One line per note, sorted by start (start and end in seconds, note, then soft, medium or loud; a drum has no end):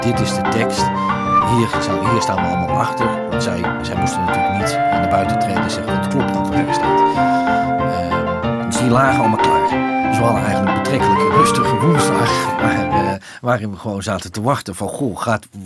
0.00 0.11 C3 medium
0.00 0.32 C4 soft
0.00 0.13 E4 soft
0.00 0.32 E4 soft
0.00 0.32 G4 medium
0.00 0.14 C5 soft
0.00 0.14 G5 medium
0.00 0.46 G5 medium
0.13 0.75 G2 medium
0.13 0.29 E4 medium
0.13 0.29 C5 medium
0.13 0.29 E5 medium
0.13 0.28 G5 medium
0.13 bombo low medium
0.29 0.44 E4 medium
0.29 0.44 C5 medium
0.29 0.44 G5 medium
0.45 0.71 C4 soft
0.45 0.60 E4 medium
0.45 0.71 E4 soft
0.45 0.61 G4 medium
0.45 0.71 G4 medium
0.45 0.60 C5 medium
0.45 0.60 E5 medium
0.45 0.60 G5 medium
0.45 bombo rim medium
0.45 bombo low medium
0.61 0.77 E4 medium
0.61 0.76 G4 medium
0.61 0.77 C5 medium
0.61 0.77 E5 medium
0.61 0.76 G5 medium
0.77 1.39 G2 medium
0.77 0.93 G4 medium
0.77 0.93 A#4 medium
0.77 0.93 D5 medium
0.77 0.93 G5 medium
0.77 0.93 A#5 medium
0.77 bombo low medium
0.94 1.08 A#4 soft
0.94 1.08 D5 medium
0.94 1.09 A#5 medium
0.94 1.12 C6 loud
1.08 1.60 A#3 soft
1.08 1.60 D4 soft
1.08 1.60 G4 soft
1.08 1.25 A#4 medium
1.08 1.25 D5 medium
1.08 1.25 G5 medium
1.08 1.24 A#5 medium
1.08 1.44 D6 loud
1.08 bombo rim soft
1.08 bombo low medium
1.25 1.40 A#4 soft
1.25 1.40 D5 soft
1.25 1.41 A#5 medium
1.25 bombo low medium
1.41 2.03 D3 medium
1.41 1.57 A#4 medium
1.41 1.57 D5 medium
1.41 1.57 G5 medium
1.41 1.56 A#5 medium
1.41 1.60 A#5 medium
1.41 bombo low medium
1.57 1.72 A#4 soft
1.57 1.72 D5 medium
1.57 1.72 A#5 medium
1.57 1.73 C6 medium
1.72 1.98 A#3 soft
1.72 1.98 D4 soft
1.72 1.89 G4 medium
1.72 1.99 G4 medium
1.72 1.89 A#4 medium
1.72 1.89 D5 medium
1.72 1.89 G5 medium
1.72 1.89 A#5 medium
1.72 2.07 D6 loud
1.72 bombo rim medium
1.72 bombo low medium
1.90 2.05 G4 medium
1.90 2.04 A#4 medium
1.90 2.05 D5 medium
1.90 2.06 G5 medium
1.90 2.05 A#5 medium
2.05 2.67 F2 medium
2.05 2.21 A4 medium
2.05 2.21 C5 medium
2.05 2.20 F5 medium
2.05 2.23 C6 medium
2.05 bombo low medium
2.21 2.36 C5 soft
2.21 2.36 F5 medium
2.21 2.35 A5 medium
2.36 2.88 A3 soft
2.36 2.88 C4 soft
2.36 2.88 F4 medium
2.36 2.52 A4 medium
2.36 2.53 C5 medium
2.36 2.51 F5 medium
2.36 2.66 G5 medium
2.36 bombo rim medium
2.36 bombo low medium
2.53 2.67 C5 soft
2.53 2.68 F5 medium
2.53 bombo low medium
2.67 3.30 C3 medium
2.67 2.84 A4 medium
2.67 2.84 C5 medium
2.67 2.83 F5 medium
2.67 3.13 A5 medium
2.67 bombo low medium
2.84 2.99 C5 soft
2.84 2.99 F5 medium
3.00 3.26 A3 soft
3.00 3.26 C4 soft
3.00 3.26 F4 soft
3.00 3.15 A4 medium
3.00 3.14 C5 medium
3.00 3.13 F5 medium
3.00 bombo rim medium
3.00 bombo low medium
3.15 3.31 A4 medium
3.15 3.32 C5 medium
3.15 3.31 F5 medium
3.31 3.94 A#2 medium
3.31 3.48 A#4 medium
3.31 3.47 D5 medium
3.31 3.46 F5 medium
3.31 bombo low medium
3.48 3.62 D5 soft
3.48 3.63 F5 medium
3.62 4.15 A#3 soft
3.62 4.15 D4 soft
3.62 4.16 F4 medium
3.62 3.79 A#4 medium
3.62 3.80 D5 medium
3.62 3.78 F5 medium
3.62 bombo rim medium
3.62 bombo low medium
3.79 3.94 D5 soft
3.79 3.95 F5 soft
3.79 bombo low medium
3.94 4.58 F2 medium
3.94 4.11 A#4 medium
3.94 4.11 D5 medium
3.94 4.09 F5 medium
3.94 4.11 G5 medium
3.94 bombo low medium
4.11 4.26 D5 soft
4.11 4.27 F5 medium
4.11 4.28 A5 medium
4.27 4.53 A#3 soft
4.27 4.53 D4 soft
4.27 4.54 F4 medium
4.27 4.44 A#4 medium
4.27 4.43 D5 medium
4.27 4.42 F5 medium
4.27 4.59 G5 loud
4.27 bombo rim medium
4.27 bombo low medium
4.43 4.59 A#4 medium
4.43 4.58 D5 medium
4.43 4.59 F5 medium
4.59 5.22 D3 medium
4.59 4.76 A4 medium
4.59 4.76 D5 medium
4.59 4.74 F5 medium
4.59 5.52 F5 medium
4.59 bombo low medium
4.76 4.91 D5 soft
4.76 4.92 F5 medium
4.92 5.43 A3 soft
4.92 5.43 D4 soft
4.92 5.43 F4 soft
4.92 5.08 A4 medium
4.92 5.08 D5 medium
4.92 5.07 F5 medium
4.92 bombo rim medium
4.92 bombo low medium
5.08 5.23 D5 soft
5.08 5.24 F5 medium
5.08 bombo low medium
5.24 5.86 A2 medium
5.24 5.40 A4 medium
5.24 5.40 D5 medium
5.24 5.39 F5 medium
5.24 bombo low medium
5.40 5.55 D5 soft
5.40 5.56 F5 medium
5.56 5.81 A3 soft
5.56 5.81 D4 soft
5.56 5.82 F4 medium
5.56 5.72 A4 medium
5.56 5.72 D5 medium
5.56 5.71 F5 medium
5.56 bombo rim medium
5.56 bombo low medium
5.72 5.87 A4 medium
5.72 5.86 D5 medium
5.72 5.87 F5 medium
5.87 6.50 G2 medium
5.87 6.03 G4 medium
5.87 6.04 A#4 medium
5.87 6.04 D5 medium
5.87 6.03 G5 medium
5.87 6.03 A#5 medium
5.87 bombo low medium
6.04 6.19 A#4 soft
6.04 6.19 D5 medium
6.04 6.20 A#5 medium
6.19 6.70 A#3 soft
6.19 6.71 D4 soft
6.19 6.71 G4 soft
6.19 6.35 A#4 medium
6.19 6.34 D5 medium
6.19 6.36 G5 medium
6.19 6.34 A#5 medium
6.19 bombo rim soft
6.19 bombo low medium
6.35 6.50 A#4 soft
6.35 6.51 D5 soft
6.35 6.51 A#5 soft
6.35 bombo low medium
6.51 7.13 D3 medium
6.51 6.59 D4 medium
6.51 6.67 A#4 medium
6.51 6.67 D5 medium
6.51 6.67 G5 medium
6.51 6.60 G5 medium
6.51 6.66 A#5 medium
6.51 bombo low medium
6.67 6.85 F4 medium
6.67 6.82 A#4 soft
6.67 6.83 D5 medium
6.67 6.86 A5 medium
6.67 6.83 A#5 medium
6.83 7.09 A#3 soft
6.83 7.09 D4 soft
6.83 6.99 G4 medium
6.83 7.14 G4 medium
6.83 7.09 G4 soft
6.83 6.98 A#4 medium
6.83 6.99 D5 medium
6.83 6.99 G5 medium
6.83 6.98 A#5 medium
6.83 7.15 A#5 loud
6.83 bombo rim medium
6.83 bombo low soft
6.99 7.16 G4 soft
6.99 7.15 A#4 medium
6.99 7.15 D5 medium
6.99 7.16 G5 medium
6.99 7.15 A#5 medium
7.14 7.77 F2 medium
7.14 8.07 C4 medium
7.14 7.31 A4 medium
7.14 7.32 C5 medium
7.14 8.07 F5 medium
7.14 7.30 F5 medium
7.14 bombo low medium
7.31 7.47 C5 soft
7.31 7.47 F5 medium
7.47 7.98 A3 soft
7.47 7.98 C4 soft
7.47 7.98 F4 medium
7.47 7.63 A4 medium
7.47 7.63 C5 medium
7.47 7.62 F5 medium
7.47 bombo rim medium
7.47 bombo low medium
7.62 7.79 C5 soft
7.62 7.79 F5 soft
7.62 bombo low medium
7.78 8.41 C3 medium
7.78 7.95 A4 medium
7.78 7.95 C5 medium
7.78 7.93 F5 medium
7.78 bombo low medium
7.95 8.10 C5 medium
7.95 8.11 F5 medium
8.10 8.36 A3 soft
8.10 8.36 C4 soft
8.10 8.36 F4 medium
8.10 8.26 A4 medium
8.10 8.26 C5 medium
8.10 8.25 F5 loud
8.10 bombo low medium
8.27 8.43 A4 medium
8.27 8.43 C5 medium
8.27 8.43 F5 medium
8.42 9.05 A#2 medium
8.42 8.59 A#4 medium
8.42 8.59 D5 medium
8.42 8.59 F5 medium
8.42 bombo low medium
8.60 8.76 D5 soft
8.60 8.75 F5 medium
8.74 9.26 A#3 medium
8.74 9.26 D4 soft
8.74 9.26 F4 medium
8.74 8.91 A#4 medium
8.74 8.92 D5 medium
8.74 8.91 F5 medium
8.74 bombo rim soft
8.74 bombo low medium
8.90 9.07 D5 soft
8.90 9.07 F5 soft
8.90 bombo low medium
9.06 9.69 F2 medium
9.06 9.23 D4 medium
9.06 9.23 A#4 medium
9.06 9.23 D5 medium
9.06 9.22 F5 medium
9.06 9.25 G5 loud
9.06 bombo low medium
9.22 9.37 F4 medium
9.22 9.38 D5 soft
9.22 9.38 F5 medium
9.22 9.36 A5 medium
9.36 9.64 A#3 soft
9.36 9.65 D4 soft
9.36 9.65 F4 soft
9.36 9.68 G4 medium
9.36 9.55 A#4 medium
9.36 9.54 D5 medium
9.36 9.54 F5 medium
9.36 9.67 A#5 loud
9.36 bombo rim medium
9.36 bombo low soft
9.55 9.71 A#4 medium
9.55 9.71 D5 medium
9.55 9.71 F5 medium
9.68 10.33 C3 medium
9.68 10.62 C4 medium
9.68 9.87 E4 medium
9.68 9.87 G4 medium
9.68 9.86 C5 medium
9.68 9.87 E5 medium
9.68 9.86 G5 medium
9.68 9.74 A5 medium
9.68 bombo low medium
9.73 10.62 G5 medium
9.87 10.03 E4 soft
9.87 10.03 C5 soft
9.87 10.03 G5 medium
10.02 10.54 G3 soft
10.02 10.54 C4 soft
10.02 10.54 E4 medium
10.02 10.19 E4 medium
10.02 10.19 C5 medium
10.02 10.19 E5 medium
10.02 10.18 G5 medium
10.02 bombo low medium
10.18 10.35 E4 soft
10.18 10.36 C5 medium
10.18 10.35 G5 soft
10.18 bombo low medium
10.34 10.97 G2 medium
10.34 10.52 E4 soft
10.34 10.51 C5 medium
10.34 10.52 E5 medium
10.34 10.50 G5 medium
10.34 bombo low medium
10.51 10.67 E4 medium
10.51 10.67 C5 medium
10.51 10.67 G5 medium
10.66 10.92 G3 soft
10.66 10.93 C4 soft
10.66 10.93 E4 soft
10.66 10.83 E4 medium
10.66 10.83 G4 medium
10.66 10.83 C5 medium
10.66 10.83 E5 medium
10.66 10.83 G5 medium
10.66 bombo rim medium
10.66 bombo low soft
10.84 10.99 E4 medium
10.84 10.98 G4 medium
10.84 10.99 C5 medium
10.84 10.99 E5 medium
10.84 10.98 G5 medium
10.98 11.61 G2 medium
10.98 11.15 G4 medium
10.98 11.17 G4 medium
10.98 11.15 A#4 medium
10.98 11.15 D5 medium
10.98 11.15 G5 medium
10.98 11.14 A#5 medium
10.98 11.17 A#5 loud
10.98 bombo low medium
11.15 11.30 A4 medium
11.15 11.30 A#4 soft
11.15 11.31 D5 medium
11.15 11.30 A#5 medium
11.15 11.31 C6 loud
11.30 11.82 G3 soft
11.30 11.82 A#3 soft
11.30 11.83 D4 soft
11.30 11.60 A#4 medium
11.30 11.47 A#4 medium
11.30 11.47 D5 medium
11.30 11.46 G5 medium
11.30 11.46 A#5 medium
11.30 11.62 D6 loud
11.30 bombo rim medium
11.30 bombo low medium
11.47 11.63 A#4 soft
11.47 11.63 D5 soft
11.47 11.63 A#5 medium
11.47 bombo low medium
11.62 12.24 D3 medium
11.62 11.82 G4 medium
11.62 11.79 A#4 soft
11.62 11.80 D5 medium
11.62 11.79 G5 medium
11.62 11.82 A#5 medium
11.62 11.78 A#5 medium
11.62 bombo low medium
11.80 11.95 A4 medium
11.80 11.96 A#4 soft
11.80 11.96 D5 medium
11.80 11.95 A#5 medium
11.80 11.96 C6 medium
11.94 12.20 G3 soft
11.94 12.20 A#3 soft
11.94 12.20 D4 medium
11.94 12.11 G4 medium
11.94 12.25 A#4 medium
11.94 12.11 A#4 medium
11.94 12.11 D5 medium
11.94 12.11 G5 medium
11.94 12.10 A#5 medium
11.94 12.02 E6 loud
11.94 bombo rim medium
11.94 bombo low medium
12.01 12.26 D6 loud
12.12 12.27 G4 medium
12.12 12.26 A#4 medium
12.12 12.27 D5 medium
12.12 12.27 G5 medium
12.12 12.27 A#5 medium
12.26 12.89 F2 medium
12.26 12.45 F4 medium
12.26 12.43 A4 medium
12.26 12.43 C5 medium
12.26 12.42 F5 medium
12.26 12.46 C6 medium
12.26 bombo low medium
12.44 12.60 F4 medium
12.44 12.58 C5 soft
12.44 12.59 F5 medium
12.44 12.60 A5 medium
12.58 13.10 F3 soft
12.58 13.10 A3 soft
12.58 13.10 C4 medium
12.58 12.89 D4 medium
12.58 12.75 A4 medium
12.58 12.75 C5 medium
12.58 12.73 F5 medium
12.58 12.89 G5 medium
12.58 bombo rim medium
12.58 bombo low medium
12.75 12.91 C5 soft
12.75 12.91 F5 soft
12.75 bombo low medium
12.91 13.16 C3 medium
12.91 13.16 F4 medium
12.91 13.07 A4 medium
12.91 13.07 C5 medium
12.91 13.06 F5 medium
12.91 13.16 A5 medium
12.91 bombo low medium
13.08 13.16 C5 soft
13.08 13.16 F5 medium